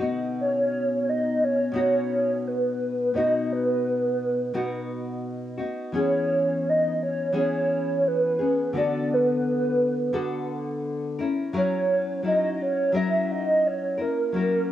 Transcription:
0.00 1.71 B2 soft
0.00 1.73 B3 medium
0.00 1.73 D#4 medium
0.00 1.74 F#4 medium
0.41 1.11 C#5 loud
1.09 1.46 D#5 loud
1.44 1.77 C#5 loud
1.72 3.13 B2 medium
1.72 3.15 B3 medium
1.72 3.15 D#4 medium
1.76 3.15 F#4 medium
1.76 2.49 C#5 loud
2.48 3.17 B4 medium
3.14 4.53 B2 medium
3.14 4.54 B3 medium
3.14 4.54 D#4 medium
3.14 4.54 F#4 medium
3.14 3.54 D#5 loud
3.52 4.91 B4 medium
4.54 5.59 B2 medium
4.54 5.60 B3 medium
4.54 5.58 D#4 medium
4.54 5.56 F#4 medium
5.58 5.92 B3 soft
5.58 5.94 D#4 soft
5.58 5.94 F#4 medium
5.92 7.32 E3 medium
5.92 7.33 B3 medium
5.92 7.33 C#4 medium
5.92 7.33 G#4 medium
5.99 6.71 C#5 loud
6.69 7.02 D#5 medium
7.03 7.34 C#5 loud
7.33 8.39 E3 medium
7.33 8.41 B3 medium
7.33 8.39 C#4 medium
7.33 8.38 G#4 medium
7.37 8.09 C#5 loud
8.08 8.76 B4 medium
8.39 8.73 B3 soft
8.39 8.75 C#4 soft
8.39 8.74 G#4 medium
8.73 10.12 D3 medium
8.73 10.12 B3 medium
8.73 10.13 F#4 medium
8.77 10.13 A4 medium
8.77 9.15 D5 loud
9.14 10.52 B4 medium
10.13 11.19 D3 medium
10.13 11.19 B3 medium
10.13 11.20 F#4 medium
10.13 11.18 A4 medium
11.19 11.52 C#4 soft
11.19 11.53 E4 medium
11.19 11.53 A#4 medium
11.53 12.22 F#3 medium
11.53 12.23 C#4 medium
11.53 12.23 E4 medium
11.53 12.25 A#4 medium
11.53 12.22 C#5 loud
12.23 12.92 F#3 medium
12.23 12.92 C#4 medium
12.23 12.92 E4 medium
12.23 12.94 A#4 medium
12.23 12.64 D#5 medium
12.62 12.98 C#5 loud
12.92 14.02 F#3 medium
12.92 13.99 C#4 medium
12.92 13.98 E4 medium
12.92 13.98 A#4 medium
12.96 13.31 E5 loud
13.32 13.69 D#5 loud
13.67 14.01 C#5 medium
13.98 14.33 C#4 soft
13.98 14.34 E4 soft
13.98 14.34 A#4 medium
13.98 14.71 A#4 medium
14.33 14.71 F#3 medium
14.33 14.71 C#4 medium
14.33 14.71 E4 medium
14.33 14.71 A#4 medium

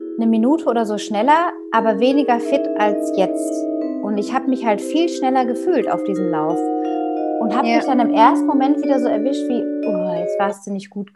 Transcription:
0.00 0.66 E4 medium
0.00 1.71 F#4 soft
0.00 1.71 G#4 soft
1.76 3.77 C#4 medium
1.76 2.11 A#4 medium
2.11 2.66 D#4 soft
2.11 2.45 G#4 medium
2.45 3.00 E4 soft
2.45 2.79 E5 medium
2.80 3.34 D#4 soft
2.80 3.14 D#5 medium
3.14 3.68 E4 soft
3.14 3.81 C#5 medium
3.48 3.81 D#4 soft
3.81 5.78 C4 medium
3.81 4.82 B4 medium
4.16 4.69 E4 soft
4.49 5.02 G4 soft
4.82 5.35 E4 soft
4.82 5.81 C5 medium
5.15 5.68 G4 soft
5.48 5.82 E4 soft
5.82 7.81 D#4 medium
5.82 6.16 C5 medium
6.16 6.70 F4 medium
6.16 6.50 A#4 medium
6.50 7.04 F#4 medium
6.50 6.84 F#5 medium
6.85 7.38 F4 medium
6.85 7.18 F5 medium
7.17 7.71 F#4 soft
7.17 7.85 D#5 medium
7.50 7.84 F4 medium
7.84 9.80 D4 medium
7.84 8.84 C#5 medium
8.17 8.71 F#4 medium
8.51 9.04 A4 medium
8.83 9.37 F#4 medium
8.83 9.84 D5 medium
9.17 9.70 A4 medium
9.50 9.82 F#4 medium
9.83 10.54 F#4 medium
9.83 10.17 D#5 loud
10.16 10.54 G#4 medium
10.16 10.51 C#5 medium
10.50 10.54 A4 medium
10.50 10.54 A5 loud

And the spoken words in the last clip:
eine Minute oder so schneller, aber weniger fit als jetzt. Und ich habe mich halt viel schneller gefühlt auf diesem Lauf und habe ja. mich dann im ersten Moment wieder so erwischt wie, oh, jetzt warst du nicht gut